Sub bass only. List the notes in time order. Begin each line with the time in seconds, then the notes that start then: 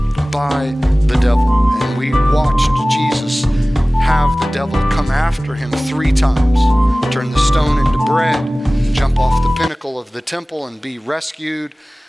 Already playing: D1
0.83 G#1
1.15 A1
2.13 G1
2.44 E1
3.44 D#1
3.76 E1
4.74 D1
5.06 D1
6.05 G#1
6.37 A1
7.35 G1
7.66 E1
8.66 D#1
8.97 E1